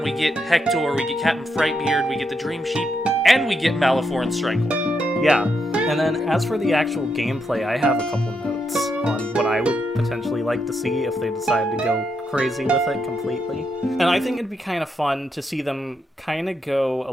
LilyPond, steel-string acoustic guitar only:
\new Staff \with { instrumentName = "Steel-string acoustic guitar" } { \time 12/8 \key bes \major \tempo 4. = 67 << { <bes g'>8 g'8 bes'4 bes8 g'8 bes'8 g'8 bes'4 bes8 g'8 | <f d' f'>8 f'8 f'4 d'8 f'8 f'8 f'8 f'4 d'8 f'8 | f'8 f'8 d'16 f'8. d'8 f'8 d'16 f'16 f'8 f'4 d'8 f'8 | a'8 f'8 a'4. f'8 a'8 f'8 a'4 c'8 f'8 | } \\ { ees4 r8 ees4 r8 ees4 r8 ees4 r8 | bes,4 r8 bes,4 r8 bes,4 r8 bes,4 r8 | bes,4 r8 bes,4 r8 bes,4 r8 bes,4 r8 | f,4 r8 f,4 r8 f,4 r8 f,4 r8 | } >> }